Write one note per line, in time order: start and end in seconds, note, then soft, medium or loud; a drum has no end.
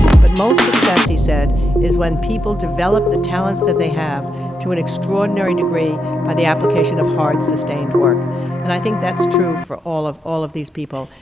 0.00 0.11 F1 loud
0.00 1.02 C3 medium
0.00 1.02 F3 medium
0.00 0.10 D#4 medium
0.00 1.05 G#4 medium
0.00 closed hi-hat soft
0.13 kick loud
0.13 closed hi-hat medium
0.27 closed hi-hat soft
0.36 open hi-hat loud
0.50 0.56 F4 medium
0.50 closed hi-hat soft
0.59 0.68 F4 medium
0.59 snare medium
0.59 clap loud
0.59 closed hi-hat medium
0.74 snare medium
0.74 closed hi-hat soft
0.83 snare medium
0.83 open hi-hat loud
0.97 snare medium
0.97 closed hi-hat medium
1.06 9.64 C3 medium
1.06 9.64 F3 medium
1.06 4.77 F4 medium
1.06 impact medium
1.76 1.85 F4 medium
1.90 1.96 F4 medium
2.92 3.01 G#4 medium
3.06 3.12 G#4 medium
3.15 3.28 F4 medium
3.62 3.71 G#4 medium
3.76 3.82 G#4 medium
4.78 8.49 D#4 medium
5.48 5.57 F4 medium
5.62 5.68 F4 medium
6.64 6.73 G#4 medium
6.78 6.84 G#4 medium
7.01 7.32 F4 medium
7.34 7.43 D#4 medium
7.48 7.54 D#4 medium
7.94 8.00 F4 medium
8.03 8.13 F4 medium
8.50 9.64 F4 medium
9.20 9.29 F4 medium
9.34 9.40 F4 medium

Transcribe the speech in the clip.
But most success, he said, is when people develop the talents that they have to an extraordinary degree by the application of hard, sustained work. And I think that's true for all of, all of these people.